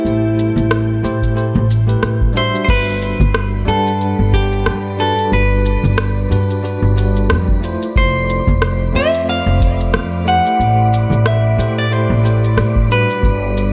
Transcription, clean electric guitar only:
0.00 1.99 E4 medium
2.37 2.63 C5 loud
2.65 2.69 C5 medium
2.70 3.68 B4 loud
3.68 4.36 A4 loud
4.34 5.01 G4 medium
5.00 5.33 A4 medium
5.33 6.28 B4 medium
7.97 8.96 C5 loud
8.96 9.26 E5 loud
9.29 10.28 F5 loud
10.28 11.27 F#5 loud
11.27 11.78 E5 loud
11.78 11.93 D5 medium
11.93 12.92 C5 loud
12.92 13.72 B4 loud

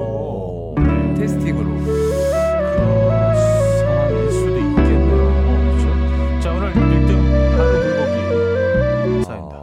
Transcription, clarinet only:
0.00 0.47 C#5 medium
1.86 2.13 A4 medium
2.11 2.34 C#5 medium
2.33 2.61 E5 medium
2.60 2.86 D5 medium
2.84 3.11 C#5 medium
3.10 3.35 E5 medium
3.34 3.62 D#5 medium
3.60 3.87 C#5 medium
3.86 4.11 D5 medium
4.10 4.33 A4 medium
4.31 4.62 F#4 medium
4.60 4.88 D4 medium
4.87 5.10 E4 medium
5.11 5.30 G4 medium
7.30 7.58 D5 medium
7.57 7.83 B4 medium
7.82 8.08 C5 medium
8.07 8.32 D5 medium
8.31 8.57 A#4 medium
8.55 8.83 C5 medium
8.81 9.07 D5 medium
9.05 9.24 F#4 medium

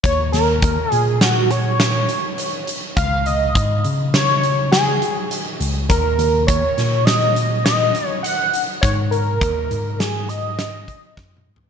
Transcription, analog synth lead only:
0.03 0.31 C#5 loud
0.32 0.92 A#4 loud
0.92 1.22 G#4 loud
1.21 1.52 F#4 medium
1.51 2.68 C#5 medium
2.96 3.28 F5 loud
3.26 3.85 D#5 medium
4.14 4.69 C#5 loud
4.72 5.27 G#4 medium
5.89 6.44 A#4 medium
6.47 7.07 C#5 medium
7.05 7.64 D#5 loud
7.64 8.07 D#5 loud
8.07 8.20 C#5 loud
8.23 8.64 F#5 loud
8.81 8.95 C#5 medium
9.11 10.01 A#4 medium
9.99 10.30 G#4 medium
10.29 11.46 D#5 medium

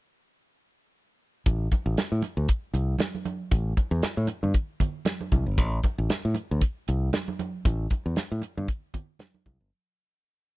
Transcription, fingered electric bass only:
1.46 1.67 A1 medium
1.86 1.95 A1 medium
2.12 2.21 A2 medium
2.37 2.46 D2 medium
2.74 2.95 C2 medium
3.52 3.73 A1 medium
3.91 4.01 E2 medium
4.03 muted fingered electric bass stroke soft
4.17 4.27 A2 medium
4.43 4.52 G2 medium
5.32 5.44 C2 medium
5.46 5.58 G1 medium
5.58 5.79 A1 medium
5.98 6.08 A1 medium
6.25 6.34 A2 medium
6.51 6.60 D2 medium
6.89 7.09 C2 medium
7.65 7.86 A1 medium
8.06 8.15 E2 medium
8.18 muted fingered electric bass stroke soft
8.32 8.41 A2 medium
8.57 8.66 G2 medium
9.46 9.58 C2 medium
9.61 9.70 G1 medium

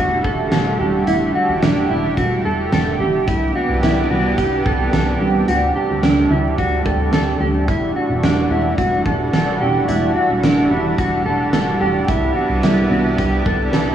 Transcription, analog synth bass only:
0.00 0.21 E1 medium
0.24 0.49 E1 medium
0.52 0.77 E1 medium
0.80 1.04 E1 medium
1.07 1.32 E1 loud
1.48 1.61 E1 medium
1.62 1.87 E1 medium
1.90 2.14 E1 loud
2.17 2.42 E1 loud
2.45 2.69 E1 medium
2.73 2.97 E1 medium
3.00 3.24 E1 loud
3.28 3.52 C2 loud
3.69 3.81 C2 medium
3.82 4.07 C2 loud
4.11 4.35 C2 medium
4.38 4.62 C2 medium
4.66 4.90 C2 medium
4.93 5.17 C2 medium
5.20 5.44 C2 loud
5.48 5.72 D2 loud
5.90 6.01 D2 loud
6.03 6.27 D2 medium
6.30 6.55 D2 medium
6.58 6.82 D2 loud
6.86 7.10 D2 medium
7.13 7.37 D2 medium
7.41 7.70 D2 medium
7.68 7.92 E1 loud
8.09 8.21 E1 medium
8.23 8.47 E1 loud
8.51 8.75 E1 medium
8.78 9.02 E1 medium
9.06 9.30 E1 loud
9.33 9.57 E1 medium
9.61 9.85 E1 medium
9.88 10.12 E1 loud
10.29 10.42 E1 medium
10.43 10.67 E1 loud
10.70 10.95 E1 medium
10.98 11.22 E1 loud
11.25 11.50 E1 medium
11.53 11.77 E1 medium
11.80 12.10 E1 medium
12.08 12.33 C2 loud
12.49 12.62 C2 medium
12.63 12.88 C2 loud
12.90 13.15 C2 medium
13.18 13.43 C2 medium
13.46 13.70 C2 medium
13.73 13.94 C2 medium

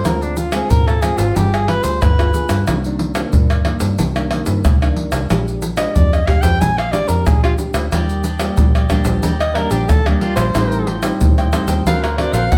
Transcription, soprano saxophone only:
0.05 0.24 A#4 medium
0.23 0.38 D4 medium
0.37 0.55 F4 medium
0.53 0.72 G#4 medium
0.70 0.89 A#4 medium
0.87 1.03 A4 medium
1.01 1.19 G#4 medium
1.18 1.37 F4 medium
1.36 1.55 G4 medium
1.53 1.70 G#4 medium
1.68 1.85 B4 medium
1.83 2.03 C5 medium
2.01 2.67 B4 medium
5.77 5.97 D#5 medium
5.95 6.14 D5 medium
6.13 6.28 D#5 medium
6.26 6.43 F5 medium
6.42 6.62 G5 medium
6.60 6.79 G#5 loud
6.78 6.93 F5 medium
6.92 7.09 D5 medium
7.08 7.28 A#4 medium
7.27 7.43 G#4 medium
7.43 7.53 F4 medium
9.41 9.57 D#5 medium
9.55 9.73 A#4 medium
9.71 9.91 G4 medium
9.89 10.09 A4 medium
10.07 10.22 D4 medium
10.21 10.35 F4 medium
10.36 10.99 C5 medium
11.87 12.04 F5 medium
12.03 12.18 A#4 medium
12.17 12.34 D5 loud
12.33 12.53 F5 medium
12.51 12.57 F#5 loud

